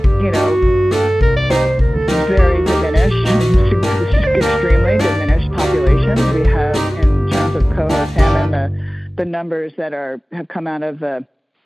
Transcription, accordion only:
\new Staff \with { instrumentName = "Accordion" } { \time 2/4 \key g \minor \tempo 4 = 103 r8 <bes d' g'>16 r8. <bes d' g'>16 r16 | r8 <c' ees' g'>16 r8. <c' ees' g'>16 r16 | r8 <bes ees' g'>16 r8. <bes ees' g'>16 r16 | r8 <bes d' g'>16 r8. <bes d' g'>16 r16 |
r8 <bes d' g'>16 r8. <bes d' g'>16 r16 | r8 <c' ees' g'>16 r8. <c' ees' g'>16 r16 | r8 <bes d' g'>16 r8. <bes d' g'>16 r16 | <bes d' g'>8 r4. | }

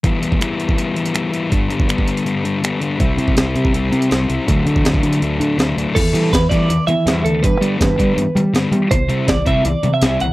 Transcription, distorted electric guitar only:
\new Staff \with { instrumentName = "Distorted electric guitar" } { \time 4/4 \key e \minor \tempo 4 = 162 <e g b e'>8 <g b e'>8 <e g b e'>4 <e g b e'>8 <g b e'>8 <e g b e'>8 <g b e'>8 | <g, d g b d'>8 <g b d'>8 <d g b d'>4 <g, d g b d'>8 <g b d'>8 <d g b d'>8 <g b d'>8 | <c g c' e'>8 <g c' e'>8 <c g c' e'>4 <c g c' e'>8 <g c' e'>8 <c g c' e'>8 <g c' e'>8 | <d fis a d'>8 <fis a d'>8 <d fis a d'>4 <d fis a d'>8 <fis a d'>8 <d fis a d'>8 <fis a d'>8 |
r8 <e g b e'>8 r8 <e g b e'>8 r4 <e g b e'>8 r8 | r8 <d g b d'>8 r8 <d g b d'>8 r4 <d g b d'>8 r8 | r8 <c g c' e'>8 r8 <c g c' e'>8 r4 <c g c' e'>8 r8 | }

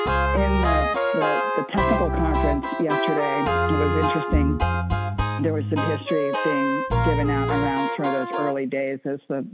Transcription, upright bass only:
\new Staff \with { instrumentName = "Upright bass" } { \clef bass \time 3/4 \key f \minor \tempo 4 = 105 des,2 r4 | c,2 r4 | f,4. ees,8 f,8 g,8 | \key aes \major aes,2 r4 |
bes,,2 r4 | }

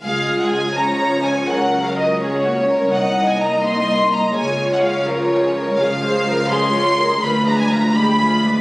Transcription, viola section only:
\new Staff \with { instrumentName = "Viola section" } { \time 6/8 \key des \major \tempo 4. = 84 << { f'4. des'4.~ | des'4. des'4. | ees'2. | f'4. f'4. |
\key des \lydian f'8 aes'8 f'8 aes'8 f'8 aes'8 | f'8 d'8 f'8 d'8 f'8 d'8 | } \\ { aes4. f4. | ges4. aes8 bes8 bes8~ | bes2. | aes4. f4. |
f8 aes8 f8 aes8 f8 aes8 | f8 aes8 f8 aes8 f8 aes8 | } >> }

